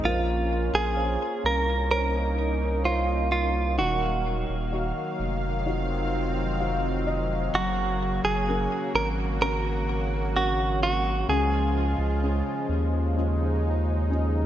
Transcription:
0.04 sub bass A#1, analog synth pad A#3 C#4 F4, grand piano A#3, clean electric guitar F4
0.73 sub bass A#1, clean electric guitar G#4
0.96 grand piano A#4 C5 C#5
1.44 sub bass C2, clean electric guitar A#4
1.90 analog synth pad D#4, grand piano A#4 C5 C#5, clean electric guitar A#4
2.84 clean electric guitar F4, grand piano A#4 C5 C#5
3.32 clean electric guitar F4
3.78 sub bass D#1, grand piano D#3, analog synth pad D#3 F#3 F5, clean electric guitar F#4
4.49 sub bass D#1
4.72 grand piano D#4 F#4 F5
5.19 sub bass F1
5.66 analog synth pad C4, grand piano D#4 F4 F#4
6.60 grand piano D#4 F4 F#4 F5
7.07 grand piano D#5
7.52 sub bass F#1, analog synth pad C#3 A#3 F#4, grand piano F#3, clean electric guitar F#4
8.24 sub bass F#1, clean electric guitar G#4
8.48 grand piano C#4 F#4 A#4
8.95 sub bass G#1, clean electric guitar A#4
9.42 grand piano C#4 F#4 A#4, clean electric guitar A#4
10.35 grand piano C#4 F#4 A#4, clean electric guitar F#4
10.83 clean electric guitar F#4
11.28 sub bass C#2, grand piano C#3, analog synth pad F3 G#3 F4, clean electric guitar G#4
11.99 sub bass C#2
12.23 grand piano C#4 F4 G#4
12.69 sub bass D#2
13.16 grand piano C#4 F4 G#4, analog synth pad D#4
14.10 grand piano C#4 F4 G#4

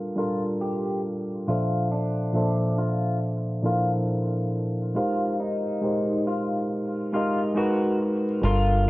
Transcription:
Already playing: reed electric piano G3 D4 F4 A4 A#4
0.15 reed electric piano G3 D4 F4 A4 A#4, clean electric guitar F4
0.61 clean electric guitar G4
1.47 reed electric piano A#2 F3 D4 A4 C5 E5, clean electric guitar F4
1.91 clean electric guitar D4
2.33 reed electric piano A#2 F3 D4 A4 C5 E5
2.78 clean electric guitar F4
3.62 reed electric piano A#2 F3 D4 E4 A4 A#4, clean electric guitar F4
3.72 reed electric piano C5
4.94 reed electric piano G#3 D#4 G4 A#4 C5, clean electric guitar F4
5.40 clean electric guitar D#4
5.81 reed electric piano G#3 D#4 G4 A#4 C5
6.27 clean electric guitar F4
7.13 reed electric piano G#3 D#4 G4 A#4 D#5, clean electric guitar F4
7.55 reed electric piano G#3 D#4 F#4 A#4 B4, clean electric guitar F#4
8.42 fingered electric bass G1, reed electric piano G3 D4 F4 A4 A#4, clean electric guitar F4

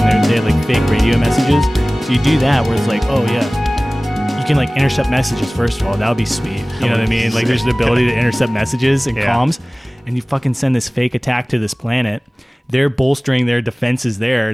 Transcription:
Already playing: fretless electric bass G#1, grand piano D#3 G#3 A#3 B3 F#4, ambient pad F#4 G#4 F#5
0.00 flute F#5
0.11 fretless electric bass G#2, ride
0.22 grand piano D#3 G#3 A#3 B3 D#4, snare, hi-hat pedal, ride
0.37 ride
0.48 fretless electric bass D#2, hi-hat pedal
0.63 ride
0.73 fretless electric bass F#1, grand piano D#3 G#3 A#3 B3 C#4, hi-hat pedal, ride
0.88 ride
0.99 kick, hi-hat pedal
1.12 fretless electric bass G#1, ride
1.24 grand piano D#3 G#3 A#3 B3 F#4, flute F#5, hi-hat pedal, ride
1.38 snare, ride
1.50 fretless electric bass F2, flute A#5, hi-hat pedal
1.63 kick, ride
1.74 fretless electric bass G#1, grand piano D#3 G#3 A#3 B3 F#4, kick, hi-hat pedal, ride
1.89 ride
2.01 muted fretless electric bass stroke, snare, hi-hat pedal
2.14 fretless electric bass G#1, ride
2.25 grand piano D#3 G#3 A#3 B3 F#4, snare, hi-hat pedal, ride
2.40 ride
2.51 fretless electric bass F#1, snare, hi-hat pedal
2.65 ride
2.75 fretless electric bass G#2, grand piano D#3 G#3 A#3 B3 G#4, hi-hat pedal, ride
2.90 ride
3.02 kick, hi-hat pedal
3.15 fretless electric bass G#2, ride
3.25 grand piano D#3 G#3 A#3 B3 G#4, hi-hat pedal, ride
3.41 snare, ride
3.52 fretless electric bass G#1, flute G#5, hi-hat pedal
3.66 kick, ride
3.76 fretless electric bass G#1, grand piano D#3 G#3 A#3 B3 C#4, kick, hi-hat pedal, ride
3.91 ride
4.03 flute F#5, hi-hat pedal
4.16 fretless electric bass G#2, ride
4.28 grand piano D#3 G#3 A#3 B3 G#4, snare, hi-hat pedal, ride
4.42 ride
4.54 fretless electric bass D#2, hi-hat pedal
4.67 ride
4.79 fretless electric bass F#1, grand piano D#3 G#3 A#3 B3 F#4, flute G#5, hi-hat pedal, ride
4.92 ride
5.04 kick, hi-hat pedal
5.17 fretless electric bass G#1, ride
5.29 grand piano D#3 G#3 A#3 B3 F#4, hi-hat pedal, ride
5.42 snare, ride
5.54 fretless electric bass F2, hi-hat pedal
5.67 kick, ride
5.79 fretless electric bass G#1, grand piano D#3 G#3 A#3 B3 F#4, kick, hi-hat pedal, ride
5.93 ride
6.06 muted fretless electric bass stroke, hi-hat pedal
6.18 fretless electric bass G#1, ride
6.30 grand piano D#3 G#3 A#3 B3 F#4, snare, hi-hat pedal, ride
6.44 ride
6.56 fretless electric bass F#1, snare, hi-hat pedal
6.70 ride
6.82 fretless electric bass G#2, grand piano D#3 G#3 A#3 B3 F#4, hi-hat pedal, ride
6.95 ride
7.06 kick, hi-hat pedal
7.20 fretless electric bass G#2, ride
7.32 grand piano D#3 G#3 A#3 B3 F#4, hi-hat pedal, ride
7.45 snare, ride
7.57 fretless electric bass G#1, flute B5, hi-hat pedal
7.71 kick, ride
7.82 fretless electric bass G#1, grand piano D#3 G#3 A#3 B3 F#4, kick, hi-hat pedal, ride
7.96 ride
8.08 flute A#5, hi-hat pedal
8.21 fretless electric bass G#2, ride
8.33 grand piano D#3 G#3 A#3 B3 F#4, snare, hi-hat pedal, ride
8.47 ride
8.58 fretless electric bass D#2, hi-hat pedal
8.72 ride
8.84 fretless electric bass F#1, grand piano D#3 G#3 A#3 B3 F#4, flute B5, hi-hat pedal, ride
8.97 ride
9.09 kick, hi-hat pedal
9.22 fretless electric bass G#1, ride
9.34 grand piano D#3 G#3 A#3 B3 G#4, hi-hat pedal, ride
9.47 snare, ride
9.59 fretless electric bass F2, hi-hat pedal
9.73 kick, ride
9.85 fretless electric bass G#1, grand piano D#3 G#3 A#3 B3 F#4, kick, hi-hat pedal, ride
9.98 ride
10.10 muted fretless electric bass stroke, hi-hat pedal
10.23 fretless electric bass G#1, ride
10.35 grand piano D#3 G#3 A#3 B3 F#4, snare, hi-hat pedal, ride
10.48 ride
10.60 fretless electric bass F#1, hi-hat pedal
10.73 ride
10.84 fretless electric bass G#2, grand piano D#3 G#3 A#3 B3 F#4, hi-hat pedal, ride
10.99 ride
11.10 kick, hi-hat pedal
11.24 fretless electric bass G#2, ride
11.35 grand piano D#3 G#3 A#3 B3 F#4, hi-hat pedal, ride
11.49 snare, ride
11.61 fretless electric bass G#1, flute C#6, hi-hat pedal
11.74 kick, snare, ride
11.86 fretless electric bass G#1, grand piano D#3 G#3 A#3 B3 G#4, kick, hi-hat pedal, ride
12.00 ride
12.12 flute B5, hi-hat pedal
12.25 fretless electric bass G#2, ride
12.37 grand piano D#3 G#3 A#3 B3 F#4, snare, hi-hat pedal, ride
12.51 ride
12.63 fretless electric bass D#2, hi-hat pedal
12.76 ride
12.87 fretless electric bass F#1, grand piano D#3 G#3 A#3 B3 F#4, flute C#6, hi-hat pedal, ride
13.02 ride
13.14 kick, hi-hat pedal
13.28 fretless electric bass G#1, ride
13.38 grand piano D#3 G#3 A#3 B3 G#4, snare, hi-hat pedal
13.64 fretless electric bass F2, snare, hi-hat pedal
13.78 snare

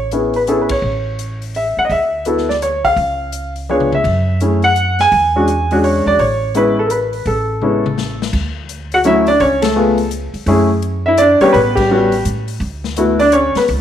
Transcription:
Already playing: upright bass A1
0.11 grand piano B3 C#4 E4 G#4, closed hi-hat
0.34 grand piano B4, open hi-hat
0.47 grand piano B3 C#4 E4 G#4 A4, closed hi-hat
0.61 grand piano B4
0.69 grand piano C#5, kick, ride
0.82 upright bass A1
1.19 closed hi-hat
1.42 open hi-hat
1.55 grand piano E5, open hi-hat
1.77 grand piano F#5, muted upright bass stroke
1.85 grand piano D#5
1.89 upright bass D2, grand piano E5, open hi-hat
2.25 grand piano B3 E4 F#4 A4, closed hi-hat
2.38 snare
2.49 grand piano D5, snare
2.62 grand piano C#5, closed hi-hat
2.85 grand piano F5, kick, open hi-hat
2.96 upright bass C#2, open hi-hat
3.32 closed hi-hat
3.56 open hi-hat
3.69 grand piano B3 D4 F4 G#4 C#5, high tom
3.80 mid tom
3.92 grand piano E5, mid tom
4.04 upright bass F#2, kick, crash
4.40 grand piano A3 C#4 E4 G#4, closed hi-hat
4.62 grand piano F#5, open hi-hat
4.76 closed hi-hat
4.99 grand piano G#5, snare, open hi-hat
5.12 upright bass E2, open hi-hat
5.36 grand piano G#3 C#4 D4 F#4
5.48 closed hi-hat
5.71 grand piano G#3 C#4 D4 F#4, open hi-hat
5.84 grand piano C#5, open hi-hat
6.06 upright bass E2, grand piano D5
6.19 upright bass A1, grand piano C#5, open hi-hat
6.55 grand piano G#3 B3 C#4 E4 B4, closed hi-hat
6.79 grand piano A4
6.86 grand piano A#4, closed hi-hat
6.91 grand piano B4
7.13 open hi-hat
7.26 upright bass A1, grand piano A4, open hi-hat
7.61 grand piano G#3 B3 C#4 E4, mid tom
7.86 mid tom
7.98 snare
8.22 snare
8.33 upright bass D2, kick, crash
8.69 closed hi-hat
8.92 grand piano F#4 F#5, open hi-hat
9.04 grand piano F#3 A3 C#4 E4 E5, closed hi-hat
9.27 grand piano D4 D5, open hi-hat
9.40 upright bass C#2, grand piano C#4 C#5, open hi-hat
9.62 grand piano A3 A4, snare, ride
9.76 grand piano A3 B3 F4 G#4
9.98 open hi-hat
10.11 closed hi-hat
10.34 muted upright bass stroke, open hi-hat
10.46 upright bass F#2, grand piano A3 C#4 E4 G#4, open hi-hat
10.82 closed hi-hat
11.06 grand piano E4 E5
11.18 grand piano D4 D5, closed hi-hat
11.41 grand piano G3 B3 C#4 G4 C#5, muted upright bass stroke, open hi-hat
11.53 upright bass A1, grand piano B4, open hi-hat
11.57 grand piano B3
11.75 grand piano G3 G4, kick, crash
11.91 grand piano G3 B3 C#4 F#4
12.12 open hi-hat
12.25 upright bass A2, closed hi-hat
12.48 open hi-hat
12.60 upright bass D2, open hi-hat
12.84 snare
12.96 grand piano A3 B3 E4 F#4, closed hi-hat
13.19 grand piano D4 D5, open hi-hat
13.32 grand piano C#4 C#5, closed hi-hat
13.55 grand piano B3 B4, muted upright bass stroke, snare, open hi-hat
13.68 upright bass C#2, open hi-hat

